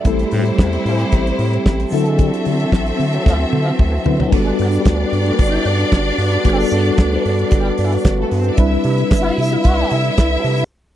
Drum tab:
CC |----------------|----------------|x---------------|----------------|
HH |xxox-xoxxxox-xox|xxox-xox--------|--oxx-oxx-oxx-ox|x-oxx-oxx-oxx-ox|
SD |----o-------o-o-|----o---o-------|----o-------o-o-|----o-------o-o-|
T1 |----------------|----------o-----|----------------|----------------|
FT |----------------|--------------oo|----------------|----------------|
BD |o---o---o---o---|o---o---o---o---|o---o---o---o---|o---o---o---o---|

CC |----------------|
HH |x-oxx-oxx-oxx-ox|
SD |----o-------o-o-|
T1 |----------------|
FT |----------------|
BD |o---o---o---o---|